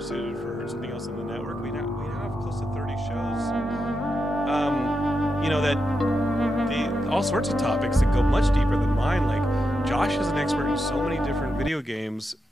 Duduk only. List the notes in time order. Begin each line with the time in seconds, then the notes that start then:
3.05 A#3
4.04 D4
5.52 C4
6.00 A#3
7.47 C4
7.97 D4
8.96 D4
9.45 C4
9.92 D4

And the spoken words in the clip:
suited for something else on the network, we now we now have close to thirty shows. Um, you know that they all sorts of topics that go much deeper than mine. Like Josh is an expert in so many different video games.